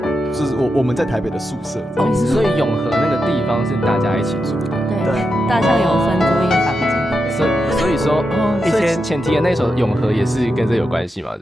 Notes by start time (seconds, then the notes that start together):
0.03 D2 F#4 A4 D5
0.35 A2
0.66 D3
0.97 F#3 A5
1.32 F#5
1.65 D5
1.97 D1 D2 F#4 B4
2.31 A2
2.44 D5
2.62 D3
2.92 A2 E5
3.22 F#3 D5
3.54 A2
3.83 A1 F#4 B4
4.13 A2
4.43 D3
4.72 A2 D5
5.01 F#3 E5
5.17 F#5
5.31 A2 B5
5.61 C#2 E4 C#5
5.91 A2
6.21 C#3 E5
6.50 A2 F#5
6.80 B3 E5
7.11 A2 D5
7.40 C#2 E4 C#5
7.69 A2 B4
8.00 C#3 A4
8.31 A2 C#5
8.62 C#4 E5
8.96 A2
9.26 E1 E2 G4 B4
9.58 B2
9.90 D3
10.19 B2
10.49 G3
10.80 B2